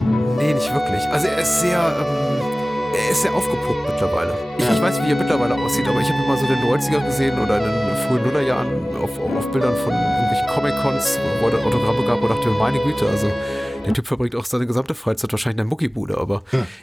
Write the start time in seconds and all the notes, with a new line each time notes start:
0.05 D3 A3 B3 D4 F#4
0.09 D2 F#4 B4
0.37 D5
0.67 F#5
1.25 E5
1.82 D5
2.41 B4
2.98 B4
3.84 D5
4.66 C#2 C#3 A3 C#4
4.70 C#3 E4 F#4 C#5 E5
5.00 F#5
5.57 B5
5.86 A5
6.44 A5
6.73 G#5
7.01 E4 F#5
7.60 E5
8.17 C#5
9.27 B3 C#4 E4
9.32 C#2 C#3 E4 G#4 C#5
9.61 D5
9.90 F#5
10.47 E5
11.05 C#5
11.64 B4
12.21 B4
13.08 C#5
13.89 A3 C#4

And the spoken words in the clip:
Nee, nicht wirklich. Also er ist sehr, ähm, er ist sehr aufgepuppt mittlerweile. Ich, ja. ich, weiß nicht, wie er mittlerweile aussieht, aber ich habe mal so den 90er gesehen oder in den frühen Nullerjahren auf, auf Bildern von irgendwelchen Comic-Cons, wo er dann Autogramme gab und dachte mir, meine Güte, also der Typ verbringt auch seine gesamte Freizeit wahrscheinlich in der Muckibude, aber ja,